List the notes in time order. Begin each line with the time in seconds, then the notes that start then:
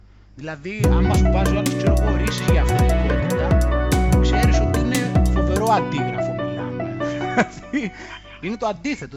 0.80 B2 F#3
0.84 B1 D3 F#3 B3 D4 F#4 B4, kick, closed hi-hat
0.88 F#4
1.04 F#2 F#4 F#5
1.14 B1, kick, closed hi-hat
1.25 E4 E5
1.45 D4 D5, cross-stick, closed hi-hat
1.66 finger snap, snare, closed hi-hat
1.87 B1 E4 E5, kick
1.97 closed hi-hat
2.07 D4 D5
2.27 cross-stick, closed hi-hat
2.38 closed hi-hat
2.48 B1 B3 B4, kick, closed hi-hat
2.69 B2 F#4 F#5, closed hi-hat
2.79 B1, kick, closed hi-hat
2.89 E4 E5, closed hi-hat
3.10 D4 C#5 D5, cross-stick
3.20 F#3
3.30 B3 B4, closed hi-hat
3.36 B1
3.51 B1 E4 E5, kick
3.61 closed hi-hat
3.71 D4 D5
3.92 B1 F#4 F#5, finger snap, kick, cross-stick, snare, closed hi-hat
4.08 B2 F#3
4.12 B1 B3 D4 B4, kick, closed hi-hat
4.17 F#4
4.33 F#4 F#5
4.43 B1, kick, closed hi-hat
4.54 E4 E5
4.64 F#2
4.74 B1 D4 D5, cross-stick, closed hi-hat
4.95 finger snap, snare, closed hi-hat
5.15 B1 E4 E5, kick
5.26 closed hi-hat
5.36 D4 D5
5.46 D2
5.56 cross-stick, closed hi-hat
5.67 closed hi-hat
5.77 B3 B4
5.98 F#4 F#5
6.18 E4 E5
6.39 D4 D5
6.59 B3 B4
6.80 E4 E5
7.00 D4 D5
7.21 F#4 F#5